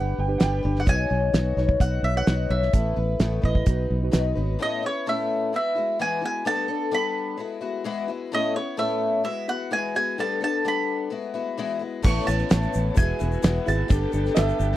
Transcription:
Already playing: G1 B3 D4 G4 B4 F#5
0.18 G1 G5
0.28 D4 G4 B4
0.38 G1 G3 B3 D4 G4 B4 F#5, snare, closed hi-hat
0.42 G5
0.63 G1 D4 G4 B4
0.76 F#5, snare
0.86 B1 B3 D#4 F#4 B4 C#5 G#5, kick, closed hi-hat
1.10 B1 D#4 F#4 C#5
1.33 B1 B3 D#4 F#4 C#5, snare, closed hi-hat
1.57 B1 D#4 F#4 B4 C#5, snare
1.69 kick
1.80 B1 B3 D#4 F#4 C#5 F#5, kick, closed hi-hat
2.03 B1 E5
2.16 D#4 B4 C#5 F#5
2.27 B1 B3 D#4 F#4 C#5, snare, closed hi-hat
2.49 B1 D#4 F#4 C#5 E5
2.62 snare
2.73 A1 A2 A3 B3 E4 A4 B4, kick, closed hi-hat
2.96 A1 B3 E4 B4
3.20 A1 A2 A3 B3 E4 B4, snare, closed hi-hat
3.42 A1 B3 E4 A4 B4 D#5, kick
3.55 kick
3.65 B1 F#3 B3 D#4 F#4 B4, kick, closed hi-hat
3.69 B4
3.90 B1
4.03 D#4 F#4 B4
4.11 B1 B2 D#3 F#3 B3 D#4 B4 D#5, snare, closed hi-hat
4.35 G#1 F#3 B3 D#4 B4
4.59 A2 A3 B3 C#4 E4 D#5
4.83 B3 C#4 E4 C#5
5.06 A2 A3 B3 C#4 E4 E5
5.53 G#3 B3 E4 F#4 E5
5.75 G#3 B3 E4 F#4
5.99 E2 E3 G#3 B3 E4 F#4 G#5
6.21 G#3 B3 E4 F#4 G#5
6.45 G3 B3 D4 A4 A5
6.68 B3 D4 A4
6.91 G3 B3 D4 A4 B5
7.37 G#3 B3 E4 F#4
7.61 G#3 B3 E4 F#4
7.84 E2 E3 G#3 B3 E4 F#4
8.08 G#3 B3 E4 F#4
8.32 A2 A3 B3 C#4 E4 D#5
8.54 B3 C#4 E4 C#5
8.77 A2 A3 B3 C#4 E4 E5
9.24 G#3 B3 E4 F#4 E5
9.48 G#3 B3 E4 F#4 F#5
9.71 E2 E3 G#3 B3 E4 F#4 G#5
9.95 G#3 B3 E4 F#4 G#5
10.18 G3 B3 D4 A4 A5
10.41 B3 D4 A4 A5
10.64 G3 B3 D4 A4 B5
11.10 G#3 B3 E4 F#4
11.34 G#3 B3 E4 F#4
11.58 E2 E3 G#3 B3 E4 F#4
11.79 G#3 B3 E4 F#4
12.02 A1 A2 A3 B3 C#4 E4 A4 B4 C#6, kick, crash, shaker
12.26 A1 B3 C#4 E4 A5, shaker
12.39 shaker
12.49 A1 A2 A3 B3 C#4 E4, snare, ride bell, shaker
12.62 shaker
12.74 A1, shaker
12.95 E1 G#3 B3 E4 F#4 G#4 G#5, kick, ride bell, shaker
12.99 G#4 B4
13.19 E1 G#3 B3 E4 F#4, shaker
13.32 shaker
13.42 E1 E2 E3 G#3 B3 E4 F#4, snare, ride bell, shaker
13.66 G#1 G#3 B3 E4 F#4 G#4 B4 A5, shaker
13.88 G1 G3 B3 D4 G4 A4 B4, kick, ride bell, shaker
14.12 G1 B3 D4 A4, shaker
14.26 snare, shaker
14.35 G1 G3 B3 D4 A4 D#5, snare, ride bell, shaker
14.39 E5
14.48 shaker
14.60 G1, shaker
14.72 snare

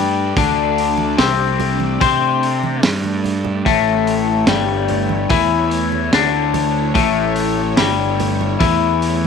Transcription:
Already playing: G2 G3 A3 D4 G4 D5
0.37 D2 D3 D4, kick, open hi-hat
0.78 open hi-hat
0.98 high conga
1.17 C2 C3 C4, snare, open hi-hat
1.60 open hi-hat, low conga
1.80 high conga
2.01 C3 C4 C5, kick, open hi-hat
2.43 open hi-hat
2.63 high conga
2.82 G2 G3 G4, snare, open hi-hat, high conga
3.04 high conga
3.24 open hi-hat, low conga
3.45 low conga
3.65 A1 A2 A3 E4 C#5, kick, open hi-hat
4.07 open hi-hat
4.47 G1 G2 G3, snare, open hi-hat, high conga
4.88 open hi-hat, low conga
5.09 high conga
5.30 E2 E3 E4, kick, open hi-hat
5.71 open hi-hat
5.92 high conga
6.13 D2 D3 D4, snare, open hi-hat
6.54 open hi-hat, high conga, low conga
6.94 A1 A2 A3, kick, open hi-hat
7.36 open hi-hat
7.76 G1 G2 G3, snare, open hi-hat, high conga
8.20 open hi-hat, low conga
8.41 high conga
8.59 E2 E3 E4, kick, open hi-hat
9.02 open hi-hat

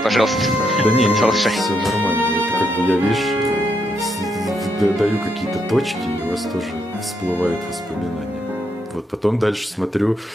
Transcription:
Already playing: G#3 F4 G#4
0.09 G#2 C4 C5 C6
0.59 F#3 G#3 D#4 A#4
1.55 F#3 D#4 A#4 A#5
2.04 A#3
2.52 F#3 C4 D#4 A#4
3.00 C#2 C#4 G#4 G#5
3.50 F3 G#3 C#4 C#5
3.98 A#4 A#5
4.23 G#4 G#5
4.46 F3 C#4 F#4 C#5 F#5
4.96 F4 F5
5.45 F3 C#4 F#4 C#5 F#5
5.69 G#4 G#5
5.93 F#2 A#3 F#4 F#5
6.18 F4 F5
6.44 A#3 C#4 D#4 C#5 D#5
6.68 F#4 F#5
6.93 G#2 G#3 F4 F5
7.43 F3 G#3 C#4 G#4
7.94 G#2 G#3 C4 C5
8.48 F#3 G#3 D#4 G#4

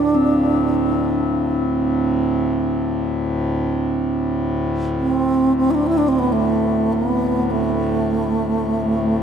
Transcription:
Already playing: D2 A2 D4
0.15 C4
4.99 C4
5.58 C4
5.71 D4 E4
5.87 E4
5.98 D4
6.08 C4
6.19 B3
6.32 A3
6.93 B3
7.51 A3

